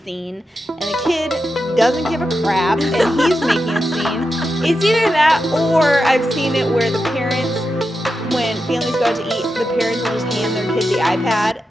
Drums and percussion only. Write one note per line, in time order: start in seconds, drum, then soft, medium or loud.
0.56 tambourine soft
0.81 open hi-hat loud
0.81 tambourine medium
0.94 tambourine soft
1.06 clap loud
1.06 tambourine soft
1.31 open hi-hat loud
1.31 tambourine medium
1.44 tambourine soft
1.57 tambourine soft
1.81 open hi-hat loud
1.81 tambourine medium
1.94 tambourine soft
2.06 clap loud
2.06 tambourine soft
2.31 open hi-hat loud
2.31 tambourine medium
2.45 tambourine medium
2.56 tambourine soft
2.81 open hi-hat loud
2.81 tambourine medium
2.93 tambourine medium
3.06 clap loud
3.06 tambourine soft
3.31 open hi-hat loud
3.31 tambourine loud
3.44 tambourine medium
3.56 tambourine soft
3.81 open hi-hat loud
3.81 tambourine medium
3.94 tambourine medium
4.06 clap loud
4.06 tambourine soft
4.31 open hi-hat loud
4.31 tambourine medium
4.44 tambourine medium
4.56 tambourine soft
4.81 open hi-hat loud
4.81 tambourine loud
4.94 tambourine medium
5.06 clap loud
5.06 tambourine soft
5.30 open hi-hat loud
5.30 tambourine medium
5.44 tambourine soft
5.56 tambourine soft
5.81 open hi-hat loud
5.81 tambourine medium
5.93 tambourine medium
6.06 clap loud
6.06 tambourine soft
6.31 open hi-hat loud
6.31 tambourine medium
6.44 tambourine soft
6.55 tambourine soft
6.81 open hi-hat loud
6.81 tambourine medium
6.94 tambourine medium
7.05 clap loud
7.05 tambourine soft
7.31 open hi-hat loud
7.31 tambourine medium
7.44 tambourine soft
7.56 tambourine soft
7.81 open hi-hat loud
7.81 tambourine medium
7.94 tambourine soft
8.06 clap loud
8.06 tambourine soft
8.31 open hi-hat loud
8.31 tambourine medium
8.44 tambourine medium
8.56 tambourine soft
8.81 open hi-hat loud
8.81 tambourine medium
8.94 tambourine soft
9.05 clap loud
9.05 tambourine soft
9.30 open hi-hat loud
9.30 tambourine medium
9.44 tambourine soft
9.55 tambourine soft
9.80 open hi-hat loud
9.80 tambourine medium
9.93 tambourine medium
10.06 clap loud
10.31 open hi-hat loud
10.31 tambourine medium
10.44 tambourine medium
10.56 tambourine soft
10.81 open hi-hat loud
10.81 tambourine medium
10.94 tambourine soft
11.06 clap loud
11.06 tambourine soft
11.31 open hi-hat loud
11.31 tambourine medium
11.43 tambourine soft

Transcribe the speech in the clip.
scene. And the kid doesn't give a crap and he's making a scene. It's either that or I've seen it where the parents, when families go out to eat, the parents will just hand their kid the iPad